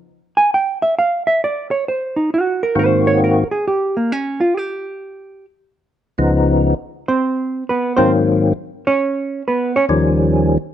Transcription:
X:1
M:4/4
L:1/8
Q:"Swing" 1/4=134
K:Db
V:1 name="Hollow-body jazz guitar"
z a =g _f =f _f =d _d | c E G B c d B A | =G B, D F G4 | z6 z [Cc]- |
[Cc]2 [_C_c] [=C=c] z3 [Dd]- | [Dd]2 [_C_c] [Dd] z4 |]
V:2 name="Tonewheel organ" clef=bass
z8 | z4 [A,,E,B,CG]3 z | z8 | z3 [D,,D,F,_CE]3 z2 |
z3 [A,,E,G,B,C]3 z2 | z4 [E,,E,F,=G,D]3 z |]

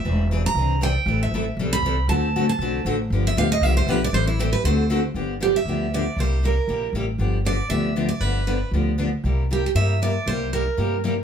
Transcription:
X:1
M:4/4
L:1/16
Q:"Swing" 1/4=235
K:Gmix
V:1 name="Steel-string acoustic guitar"
e4 z2 _b6 g4- | g2 e6 z2 b6 | a6 a6 z4 | z2 e2 f2 _e2 =e2 c2 B2 d2 |
c2 E2 G2 B2 c6- c z | z4 G2 e6 d4 | c4 _B8 z4 | z4 d4 e4 z2 d2 |
B4 B4 z8 | z4 G2 G2 e4 d4 | c4 _B8 z4 |]
V:2 name="Steel-string acoustic guitar"
[E,^B,D^G]2 z2 [E,B,DG]2 z2 [E,B,DG]2 z2 [E,B,DG]2 z2 | [E,G,CEA]2 z2 [E,G,CEA]2 z2 [E,G,CEA]2 z2 [E,G,CEA]2 z2 | [D,A,C^FA]2 z2 [D,A,CFA]2 z2 [D,A,CFA]2 z2 [D,A,CFA]2 z2 | [D,F,B,DG]2 z2 [D,F,B,DG]2 z2 [D,F,B,DG]2 z2 [D,F,B,DG]2 z2 |
[E,G,CEA]2 z2 [E,G,CEA]2 z2 [D,A,C^FA]2 z2 [D,A,CFA]2 z2 | [D,F,B,DG]2 z2 [D,F,B,DG]2 z2 [D,F,B,DG]2 z2 [D,F,B,DG]2 z2 | [C,G,_B,EG]2 z2 [C,G,B,EG]2 z2 [C,G,B,EG]2 z2 [C,G,B,EG]2 z2 | [D,F,B,DG]2 z2 [D,F,B,DG]2 z2 [D,F,B,DG]2 z2 [D,F,B,DG]2 z2 |
[D,F,B,DG]2 z2 [D,F,B,DG]2 z2 [D,F,B,DG]2 z2 [D,F,B,DG]2 z2 | [C,G,_B,EG]2 z2 [C,G,B,EG]2 z2 [C,G,B,EG]2 z2 [C,G,B,EG]2 z2 | [C,G,_B,EG]2 z2 [C,G,B,EG]2 z2 [C,G,B,EG]2 z2 [C,G,B,EG]2 z2 |]
V:3 name="Upright bass" clef=bass
E,,,8 ^B,,,8 | A,,,4 A,,,4 B,,,4 C,,4 | D,,8 B,,,4 A,,,4 | G,,,4 D,,4 C,,4 B,,,4 |
A,,,8 D,,8 | G,,,8 D,,8 | C,,8 _B,,,4 A,,,4 | G,,,8 D,,8 |
G,,,8 D,,8 | C,,8 G,,8 | C,,8 G,,8 |]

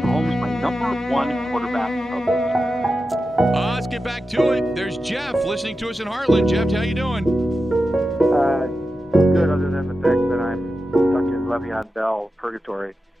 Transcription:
X:1
M:3/4
L:1/16
Q:1/4=63
K:B
V:1 name="Grand piano"
z8 [Be] f g e | [Bdf]4 [FBd]4 c4 | [DFB]6 A c [DFB]4 | [FAc]4 B4 [CFA]4 |]
V:2 name="Grand piano"
B,,,4 [dfb]8 | B,,,4 [B,D]8 | [D,,,D,,]4 [B,DF]8 | [F,,,F,,]4 [A,CF]8 |]
V:3 name="Cello"
B,8- B,2 z2 | z12 | z12 | z12 |]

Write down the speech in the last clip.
Mahomes, my number one quarterback of the week. Uh, let's get back to it. There's Jeff listening to us in Hartland. Jeff, how you doing? Uh, I'm good, other than the fact that I'm stuck in Le'Veon Bell purgatory.